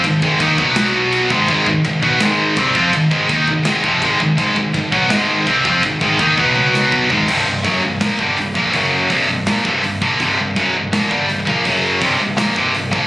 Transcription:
<<
  \new Staff \with { instrumentName = "Distorted electric guitar" } { \clef bass \time 4/4 \key c \minor \tempo 4 = 165 <aes, ees>8 <aes, ees aes>8 <ees bes ees'>8 <b, fis b>2 <aes, ees aes>8 | <aes, ees aes>8 <aes, ees>8 <aes, ees>8 <b, fis b>8 <aes, ees aes>4 <c g c'>8 <f c' f'>8 | <aes, ees>8 <aes, ees aes>8 <ees bes ees'>8 <aes, ees>8 <aes, ees aes>8 <f, c f>8 <aes, ees aes>8 <aes, ees>8 | <aes, ees aes>8 <aes, ees>8 <aes, ees>8 <b, fis b>8 <aes, ees aes>4 <c g c'>8 <f c' f'>8 |
<aes, ees>8 <aes, ees aes>8 <ees bes ees'>8 <b, fis b>2 <aes, ees aes>8 | <c, g, c>8 <c, g,>8 <fis, des fis>8 <c, g,>8 <bes, f bes>8 <g, d g>8 <c, g,>8 <bes, f bes>8 | <fis, cis fis>4 <c, g, c>8 <c, g,>8 <bes, f bes>8 <c, g, c>8 <c, g,>8 <bes, f bes>8 | <c, g, c>8 <c, g,>8 <fis, des fis>8 <c, g,>8 <bes, f bes>8 <g, d g>8 <c, g,>8 <bes, f bes>8 |
<fis, cis fis>4 <c, g, c>8 <c, g,>8 <bes, f bes>8 <c, g, c>8 <c, g,>8 <bes, f bes>8 | }
  \new Staff \with { instrumentName = "Picked electric bass" } { \clef bass \time 4/4 \key c \minor aes,,8 aes,,8 ees,8 b,,2 aes,,8 | aes,,8 aes,,8 aes,,8 b,,8 aes,,4 c,8 f,8 | aes,,8 aes,,8 ees,8 aes,,8 aes,,8 f,,8 aes,,8 aes,,8 | aes,,8 aes,,8 aes,,8 b,,8 aes,,4 c,8 f,8 |
aes,,8 aes,,8 ees,8 b,,2 aes,,8 | c,,8 c,,8 fis,,8 c,,8 bes,,8 g,,8 c,,8 bes,,8 | fis,,4 c,,8 c,,8 bes,,8 c,,8 c,,8 bes,,8 | c,,8 c,,8 fis,,8 c,,8 bes,,8 g,,8 c,,8 bes,,8 |
fis,,4 c,,8 c,,8 bes,,8 c,,8 c,,8 bes,,8 | }
  \new DrumStaff \with { instrumentName = "Drums" } \drummode { \time 4/4 <cymc bd>8 bd8 <cymc bd>8 bd8 <cymc sn>4 cymc8 bd8 | <cymc bd>8 bd8 <cymc bd>8 bd8 <cymc sn>4 <cymc bd>8 bd8 | <cymc bd>8 bd8 <cymc bd>8 bd8 <cymc sn>8 bd8 <cymc bd>8 bd8 | <cymc bd>8 bd8 <cymc bd>8 bd8 <cymc sn>4 <cymc bd>8 bd8 |
<cymc bd>8 bd8 <cymc bd>8 bd8 tommh8 sn8 bd8 tomfh8 | <cymc bd>4 <hho bd>4 <hho sn>8 bd8 hho8 bd8 | <hho bd>4 <hho bd>4 <hho sn>8 bd8 hho8 bd8 | <hho bd>4 <hho bd>4 <hho sn>8 bd8 hho8 bd8 |
<hho bd>4 <hho bd>4 <hho sn>8 bd8 hho8 bd8 | }
>>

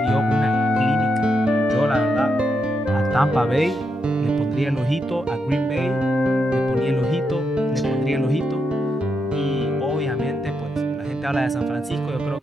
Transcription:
<<
  \new Staff \with { instrumentName = "Clarinet" } { \time 6/8 \key g \minor \tempo 4. = 40 fis''4. d''8 ees''8 d''8 | c''8 bes'8 r2 | c''4 bes'8 a'8 g'8 fis'8 | g'4. r4. | }
  \new Staff \with { instrumentName = "Nylon-string guitar" } { \time 6/8 \key g \minor a,16 a16 c'16 c''16 c'16 a16 d'16 a16 d'16 c'16 c''16 d'16 | g,16 d16 bes16 bes'16 bes16 d16 d'16 d16 d'16 bes16 bes'16 d'16 | c16 c'16 g16 g'16 g16 c'16 d16 a16 c'16 a16 c'16 a16 | g,16 d16 bes16 d16 bes16 d16 d'16 d16 d'16 bes16 d16 d'16 | }
>>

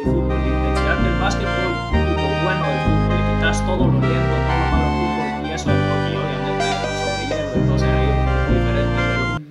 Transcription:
<<
  \new Staff \with { instrumentName = "Violin" } { \time 4/4 \key c \minor \tempo 4 = 128 r1 | r1 | r1 | r2 g''16 f''16 g''4 ees''8~ |
ees''16 r2. r8. | }
  \new Staff \with { instrumentName = "Bandoneon" } { \time 4/4 \key c \minor << { r8 ees''4 f''4. c'''4 | bes''8 bes''4 aes''4 ees''4 r8 | r8 e''4 c'''4. b''16 a''16 g''16 fis''16 | g''4 d''4 r2 |
r8 ees''4 f''4. c'''4 | } \\ { r8 g'4 <c'' d''>4. f''4 | <ees'' g''>8 <ees'' g''>4 <c'' ees''>4 <aes' c''>4. | r8 <g' bes'>4 <fis'' a''>2 r8 | <b' d''>4 <g' b'>2 r4 |
r8 g'4 <c'' d''>4. f''4 | } >> }
  \new Staff \with { instrumentName = "Hollow-body jazz guitar" } { \time 4/4 \key c \minor r1 | r1 | r1 | r2 f''8 ees''8 d''8 c''8~ |
c''16 r2. r8. | }
  \new Staff \with { instrumentName = "String section" } { \time 4/4 \key c \minor <ees' c''>2 <c' d' bes'>2 | <bes ees' g'>2 <c' ees' aes'>2 | <c' e' bes'>2 <d' fis' c''>2 | <d' g' b'>1 |
<ees' c''>2 <c' d' bes'>2 | }
  \new Staff \with { instrumentName = "Grand piano" } { \clef bass \time 4/4 \key c \minor <c, c ees g c' ees'>2 <bes,, bes, d bes c' f'>2 | <ees, ees g bes g'>2 <aes,, aes, ees aes c' aes'>2 | <c, c e bes c' g'>2 <d, d a c' fis'>2 | <g,, g, d g b g'>1 |
<c, c ees g c' ees'>2 <bes,, bes, d bes c' f'>2 | }
  \new Staff \with { instrumentName = "Upright bass" } { \clef bass \time 4/4 \key c \minor c,2 bes,,2 | ees,2 aes,,2 | c,2 d,2 | g,,1 |
c,2 bes,,2 | }
>>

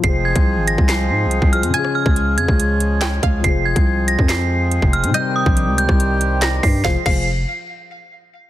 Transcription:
<<
  \new Staff \with { instrumentName = "Synth bell" } { \time 4/4 \key f \minor \tempo 4 = 141 c''''8 aes'''4 bes'''8 c''''4. f'''8 | aes'''8 f'''4 aes'''2~ aes'''8 | c''''8 aes'''4 bes'''8 c''''4. f'''8 | g'''8 ees'''4 g'''4. bes'''8 c''''8 |
c''''8 c''''8 r2. | }
  \new Staff \with { instrumentName = "Synth pluck" } { \time 4/4 \key f \minor r1 | aes''2 r4 g''8 f''8 | r1 | ees''2 r2 |
f''8 f''8 r2. | }
  \new Staff \with { instrumentName = "Grand piano" } { \time 4/4 \key f \minor <f f' aes' c''>2.~ <f f' aes' c''>8 <f f' aes' c''>8 | <des des' f' aes'>1 | <f f' aes' c''>1 | <c g ees' c''>1 |
<f f' aes' c''>8 <f f' aes' c''>8 r2. | }
  \new Staff \with { instrumentName = "Harmonium" } { \time 4/4 \key f \minor c'1 | des'1 | c'1~ | c'1 |
r1 | }
  \new Staff \with { instrumentName = "Harmonium" } { \clef bass \time 4/4 \key f \minor <f aes aes'>1~ | <f aes aes'>1~ | <f aes aes'>1 | <ees g g'>1 |
<f aes c' aes'>8 r2. r8 | }
  \new Staff \with { instrumentName = "808-style bass" } { \clef bass \time 4/4 \key f \minor f,,8. c,8 aes,,8 c,8. aes,16. c,16. c,8 f,16 | r8. des,8. f,16 des,4.~ des,16 des,8 | f,,8. c,4 f,4. f,,8 aes,16 | r8. bes,,8 des,8 c,4.~ c,16 g,8 |
f,,16 r16 f,,4 r2 r8 | }
  \new DrumStaff \with { instrumentName = "Drums" } \drummode { \time 4/4 <hh bd>8. <hh bd>16 r8 hh16 bd16 <hc hh sn>4 hh16 bd16 hh16 hh16 | hh16 ss8 bd16 hh8 hh16 bd16 hh8 hh8 <hc hh sn>8 <hh bd>8 | <hh bd>8. <hh bd>16 r8 hh16 bd16 <hc hh sn>4 hh16 bd16 hh16 hh16 | hh8. bd16 hh8 hh16 <bd ss>16 hh8 hh8 <hc hh sn>8 <hho bd>8 |
<bd sn>8 <cymc bd>8 r4 r4 r4 | }
>>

